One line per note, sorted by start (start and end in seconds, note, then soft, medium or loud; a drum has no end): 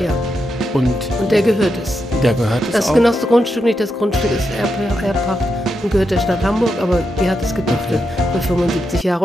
0.08 0.29 F1 medium
0.08 0.28 C4 loud
0.08 0.29 F4 loud
0.08 0.29 A4 loud
0.08 0.29 C5 loud
0.08 kick loud
0.08 closed hi-hat medium
0.22 snare soft
0.22 closed hi-hat soft
0.34 0.55 C2 medium
0.34 0.54 C4 medium
0.34 0.54 F4 medium
0.34 0.55 A4 medium
0.34 0.55 C5 medium
0.34 kick medium
0.34 closed hi-hat medium
0.48 snare soft
0.59 0.79 C4 medium
0.59 0.80 F4 medium
0.59 0.80 A4 medium
0.59 0.80 C5 medium
0.59 snare loud
0.59 closed hi-hat medium
0.72 muted upright bass stroke soft
0.85 1.26 A1 medium
0.85 1.05 C4 medium
0.85 1.05 F4 medium
0.85 1.05 A4 medium
0.85 1.06 C5 loud
0.85 kick loud
0.85 closed hi-hat medium
1.10 1.30 C4 loud
1.10 1.30 F4 loud
1.10 1.30 A4 loud
1.10 1.31 D5 loud
1.10 kick medium
1.10 closed hi-hat medium
1.35 1.56 G1 medium
1.35 1.55 C4 medium
1.35 1.56 F4 medium
1.35 1.56 A4 medium
1.35 1.56 C5 loud
1.35 closed hi-hat medium
1.60 1.81 A#1 medium
1.60 1.81 C4 medium
1.60 1.81 F4 medium
1.60 1.82 A4 medium
1.60 1.82 D5 medium
1.60 snare loud
1.60 closed hi-hat medium
1.86 2.07 B1 medium
1.86 2.06 C4 medium
1.86 2.06 F4 medium
1.86 2.07 A4 medium
1.86 2.07 C5 medium
1.86 kick medium
1.86 closed hi-hat medium
1.99 closed hi-hat medium
2.11 2.32 C2 loud
2.11 2.31 C4 loud
2.11 2.32 E4 loud
2.11 2.32 G4 loud
2.11 2.32 C5 loud
2.11 kick loud
2.11 closed hi-hat medium
2.24 closed hi-hat soft
2.37 2.57 G1 medium
2.37 2.57 C4 medium
2.37 2.57 E4 medium
2.37 2.57 G4 medium
2.37 2.57 C5 medium
2.37 closed hi-hat medium
2.50 snare soft
2.62 2.82 C4 medium
2.62 2.82 E4 medium
2.62 2.82 G4 medium
2.62 2.82 C5 medium
2.62 snare loud
2.62 closed hi-hat medium
2.75 muted upright bass stroke soft
2.87 3.08 D2 medium
2.87 3.07 C4 medium
2.87 3.08 E4 medium
2.87 3.08 G4 medium
2.87 3.08 C5 medium
2.87 closed hi-hat medium
3.12 3.32 C4 loud
3.12 3.33 E4 loud
3.12 3.33 G4 loud
3.12 3.33 C5 loud
3.37 3.57 C4 medium
3.37 3.58 E4 medium
3.37 3.58 G4 medium
3.37 3.58 C5 loud
3.62 3.82 C4 medium
3.62 3.83 E4 medium
3.62 3.83 G4 medium
3.62 3.83 C5 medium
3.88 4.08 C4 medium
3.88 4.08 E4 medium
3.88 4.08 G4 medium
3.88 4.09 C5 medium
4.13 4.34 F1 loud
4.13 4.33 C4 loud
4.13 4.33 F4 loud
4.13 4.33 G4 loud
4.13 4.34 C5 loud
4.13 4.34 F5 loud
4.13 kick loud
4.13 crash loud
4.27 snare soft
4.38 4.80 C2 medium
4.38 4.58 C4 medium
4.38 4.58 F4 medium
4.38 4.58 G4 medium
4.38 4.59 C5 medium
4.38 4.59 E5 medium
4.38 kick medium
4.38 closed hi-hat medium
4.52 snare soft
4.63 4.83 C4 medium
4.63 4.83 F4 medium
4.63 4.84 G4 medium
4.63 4.84 C5 medium
4.63 4.84 F5 loud
4.63 snare loud
4.63 closed hi-hat medium
4.88 5.10 A#1 medium
4.88 5.09 C4 medium
4.88 5.09 F4 medium
4.88 5.09 G4 medium
4.88 5.09 C5 medium
4.88 5.09 F5 loud
4.88 kick loud
4.88 closed hi-hat medium
5.14 5.34 C4 loud
5.14 5.34 F4 loud
5.14 5.34 G4 loud
5.14 5.35 C5 loud
5.14 5.35 F5 loud
5.14 kick medium
5.14 closed hi-hat medium
5.28 muted upright bass stroke soft
5.28 closed hi-hat soft
5.39 5.81 A1 medium
5.39 5.59 C4 loud
5.39 5.60 F4 medium
5.39 5.60 G4 medium
5.39 5.60 C5 medium
5.39 5.60 F5 loud
5.39 kick medium
5.39 closed hi-hat medium
5.66 5.90 A4 medium
5.66 snare loud
5.66 closed hi-hat medium
5.78 closed hi-hat medium
5.91 6.11 G1 medium
5.91 6.15 A#4 medium
5.91 6.39 G5 medium
5.91 kick loud
5.91 closed hi-hat medium
6.15 6.36 A#1 loud
6.15 6.35 D4 loud
6.15 6.36 F4 loud
6.15 6.36 A#4 loud
6.15 6.36 D5 loud
6.15 6.36 F5 loud
6.15 kick loud
6.15 closed hi-hat medium
6.29 snare soft
6.40 6.82 F2 medium
6.40 6.61 D4 medium
6.40 6.61 F4 medium
6.40 6.61 A#4 medium
6.40 6.61 D5 medium
6.40 6.62 F5 medium
6.40 kick loud
6.40 closed hi-hat medium
6.55 snare soft
6.66 6.86 D4 medium
6.66 6.86 F4 medium
6.66 6.86 A#4 medium
6.66 6.86 D5 medium
6.66 6.87 F5 medium
6.66 snare loud
6.66 closed hi-hat loud
6.92 7.12 E2 medium
6.92 7.12 D4 medium
6.92 7.12 F4 medium
6.92 7.12 A#4 medium
6.92 7.12 D5 medium
6.92 7.12 F5 loud
6.92 kick loud
6.92 closed hi-hat medium
7.17 7.37 D4 loud
7.17 7.37 F4 loud
7.17 7.37 A#4 loud
7.17 7.38 D5 loud
7.17 7.38 F5 loud
7.17 kick medium
7.17 closed hi-hat medium
7.30 muted upright bass stroke soft
7.42 7.63 D2 medium
7.42 7.62 D4 loud
7.42 7.62 F4 medium
7.42 7.62 A#4 medium
7.42 7.62 D5 medium
7.42 7.63 E5 loud
7.42 kick loud
7.42 closed hi-hat medium
7.66 7.88 D#1 medium
7.66 7.87 D4 loud
7.66 7.87 F4 loud
7.66 7.87 A#4 loud
7.66 7.88 D5 loud
7.66 7.88 F5 loud
7.66 snare loud
7.66 closed hi-hat medium
7.80 closed hi-hat medium
7.92 8.14 E1 medium
7.92 8.12 D4 medium
7.92 8.13 F4 medium
7.92 8.13 A#4 medium
7.92 8.13 D5 medium
7.92 8.13 F5 medium
7.92 closed hi-hat medium
8.17 8.39 F1 loud
8.17 8.38 C4 loud
8.17 8.38 F4 loud
8.17 8.38 A4 loud
8.17 8.38 C5 loud
8.17 8.38 F5 loud
8.17 kick loud
8.17 closed hi-hat medium
8.32 snare soft
8.42 8.63 C4 medium
8.42 8.63 F4 medium
8.42 8.63 A4 medium
8.42 8.63 C5 medium
8.42 8.64 F5 loud
8.42 kick loud
8.42 closed hi-hat medium
8.57 snare soft
8.68 8.88 C4 medium
8.68 8.89 F4 medium
8.68 8.89 A4 medium
8.68 8.89 C5 medium
8.68 8.89 D5 medium
8.68 snare loud
8.68 closed hi-hat loud
8.93 9.01 A#1 medium
8.93 9.01 C4 loud
8.93 9.01 F4 medium
8.93 9.01 A4 medium
8.93 9.01 C5 medium
8.93 9.01 E5 loud
8.93 kick loud
8.93 closed hi-hat medium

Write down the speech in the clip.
Ja. Und, und der gehört es. Der gehört es Das auch? Das Grundstück nicht, das Grundstück ist Erbpacht und gehört der Stadt Hamburg, aber die hat es gepachtet okay. für 75 Jahre.